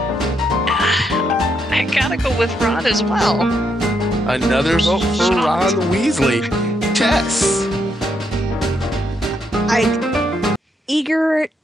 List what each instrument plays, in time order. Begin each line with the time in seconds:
Already playing: upright bass A#1, steel-string acoustic guitar F3 A#3 D4 G#4
0.09 upright piano G#3 C4 D4
0.20 upright bass C2, steel-string acoustic guitar D3 F3 A#3 D4 G#4, kick, snare, hi-hat pedal
0.38 upright piano A#5, snare
0.50 upright bass D2, steel-string acoustic guitar D3 F3 A#3 D4 G#4, upright piano G#3 C4 D4 C6, brush sweep, kick, snare
0.66 upright piano C#6
0.70 upright piano D6
0.79 upright bass F#2, steel-string acoustic guitar D3 F3 A#3 D4 G#4, kick, snare, hi-hat pedal
1.10 upright bass F2, steel-string acoustic guitar F3 C4 D#4 A4, upright piano G3 A3 D#4 C6, brush sweep, kick, snare
1.30 upright piano G5
1.39 upright bass D#2, steel-string acoustic guitar F3 C4 D#4 A4, upright piano A5, kick, snare, hi-hat pedal
1.59 snare
1.69 upright bass G2, steel-string acoustic guitar F3 C4 D#4 A4
1.88 snare
2.00 upright bass A2, steel-string acoustic guitar F3 C4 D#4 A4, snare, hi-hat pedal
2.19 kick, crash
2.29 upright bass F2, steel-string acoustic guitar D3 F3 A#3 D4 G#4, brush sweep, kick, snare
2.48 upright piano F3 G#3 A#3 D4 F4
2.59 upright bass D#2, steel-string acoustic guitar D3 F3 A#3 D4 G#4, hollow-body jazz guitar A#3 A#4, kick, snare, hi-hat pedal
2.79 snare
2.89 upright bass D2, steel-string acoustic guitar D3 F3 A#3 D4 G#4, upright piano F3 G#3 A#3 D4 F4, hollow-body jazz guitar G#3 G#4, brush sweep, kick, snare
3.20 upright bass C2, steel-string acoustic guitar D3 F3 A#3 D4 G#4, upright piano F3 G#3 A#3 D4 F4, hollow-body jazz guitar G#3 G#4, kick, snare, hi-hat pedal
3.41 hollow-body jazz guitar A#3 A#4
3.49 upright bass A#1, steel-string acoustic guitar D3 F3 A#3 D4 G#4, upright piano F3 G#3 A#3 D4 F4, brush sweep, kick, snare
3.80 upright bass G#1, steel-string acoustic guitar D3 F3 A#3 D4 G#4, hollow-body jazz guitar G#3 G#4, kick, snare, hi-hat pedal
3.99 upright piano F3 G#3 A#3 D4 G#4, snare
4.11 upright bass A#1, steel-string acoustic guitar D3 F3 A#3 D4 G#4, brush sweep, kick, snare
4.40 upright bass C2, steel-string acoustic guitar D3 F3 A#3 D4 G#4, hollow-body jazz guitar A#3 A#4, kick, snare, hi-hat pedal
4.60 snare
4.70 upright bass D2, steel-string acoustic guitar D3 F3 A#3 D4 G#4, hollow-body jazz guitar G#3 G#4, brush sweep, kick, snare
5.00 upright bass D#2, steel-string acoustic guitar D3 F3 A#3 D4 G#4, hollow-body jazz guitar G#3 G#4, kick, snare, hi-hat pedal
5.20 hollow-body jazz guitar A#3 A#4, snare
5.30 upright bass F2, steel-string acoustic guitar D3 F3 A#3 D4 G#4, brush sweep, kick, snare
5.60 upright bass G2, steel-string acoustic guitar D3 F3 A#3 D4 G#4, hollow-body jazz guitar A#3 G#4, kick, snare, hi-hat pedal
5.79 upright piano F3 G#3 C4 D#4 F4, snare
5.90 upright bass F2, steel-string acoustic guitar F3 C4 D#4 G#4, brush sweep, kick, snare
6.20 upright bass G#2, steel-string acoustic guitar F3 C4 D#4 G#4, hollow-body jazz guitar A#3 A#4, kick, snare, hi-hat pedal
6.51 upright bass A#2, steel-string acoustic guitar D3 F3 A#3 D4 G#4, hollow-body jazz guitar G#3 G#4, brush sweep, kick, snare
6.81 upright bass F2, steel-string acoustic guitar D3 F3 A#3 D4 G#4, hollow-body jazz guitar G#3 G#4, snare, hi-hat pedal
7.00 upright piano D#3 G3 A#3 C#4 D#4, hollow-body jazz guitar A#3 A#4, snare
7.11 upright bass D#2, steel-string acoustic guitar D#3 A#3 C#4 G4 A#4, brush sweep, kick, snare, crash
7.30 muted upright bass stroke
7.41 upright bass C#2, steel-string acoustic guitar D#3 A#3 C#4 G4 A#4, upright piano D#3 G3 A#3 C#4 D#4, hollow-body jazz guitar G3 G4, kick, snare, hi-hat pedal
7.60 muted upright bass stroke, snare
7.71 upright bass A#1, steel-string acoustic guitar D#3 A#3 C#4 G4 A#4, brush sweep, kick, snare
8.01 upright bass G#1, upright piano D#3 G3 A#3 C#4 D#4, steel-string acoustic guitar D#3 A#3 C#4 G4 A#4, kick, snare, hi-hat pedal
8.20 snare
8.31 upright bass G1, steel-string acoustic guitar D#3 A#3 C#4 G4 A#4, brush sweep, kick, snare
8.50 upright piano D#3 G3 A#3 C#4 D#4
8.61 upright bass F1, steel-string acoustic guitar D#3 A#3 C#4 G4 A#4, kick, snare, hi-hat pedal
8.80 upright piano D#3 G3 A#3 C#4 F4, snare
8.92 upright bass G1, steel-string acoustic guitar D#3 A#3 C#4 G4 A#4, brush sweep, kick, snare
9.22 upright bass A1, steel-string acoustic guitar D#3 A#3 C#4 G4 A#4, kick, snare, hi-hat pedal
9.41 snare
9.52 upright bass A#1, steel-string acoustic guitar D3 F3 A#3 D4 G#4, hollow-body jazz guitar G#3 G#4, brush sweep, kick, snare
9.71 hollow-body jazz guitar A3 A4
9.82 upright bass D2, steel-string acoustic guitar D3 F3 A#3 D4 G#4, upright piano F3 G#3 A#3 D4 F4, hollow-body jazz guitar A#3 A#4, kick, snare, hi-hat pedal
10.01 hollow-body jazz guitar C4 C5, snare
10.12 upright bass F2, steel-string acoustic guitar D3 F3 A#3 D4 G#4, hollow-body jazz guitar D4 D5, brush sweep, kick, snare
10.32 hollow-body jazz guitar F3 F4
10.42 upright bass G#2, steel-string acoustic guitar D3 F3 A#3 D4 G#4, upright piano F3 G#3 A#3 D4 G4, hollow-body jazz guitar G#3 G#4, kick, snare, hi-hat pedal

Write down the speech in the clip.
Uh, I gotta go with Ron as well. Another vote for Shocked. Ron Weasley. Tess. I eager